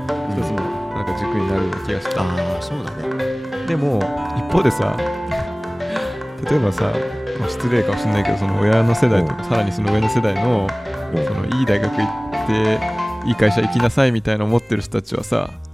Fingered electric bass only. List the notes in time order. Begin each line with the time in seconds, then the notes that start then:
0.09 D2
0.59 A1
1.07 F1
1.57 F1
2.05 C2
2.54 F1
3.03 C2
3.52 C2
4.01 D2
4.50 D2
4.99 F2
5.48 F2
5.97 C2
6.46 F2
6.94 C2
7.43 C2
7.93 D2
8.41 D2
8.90 F2
9.39 F2
9.88 C2
10.37 F2
10.86 C2
11.35 C2
11.84 D2
12.33 D2
12.81 F2
13.31 F2
13.81 C2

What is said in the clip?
うん。一つのなんか軸になるような気がした、ああそうだね。でも一方でさ例えばさまあ失礼かもしれないけどその親の世代とかさらにその上の世代のうんそのいい大学行っていい会社行きなさいみたいな思ってる人たちはさ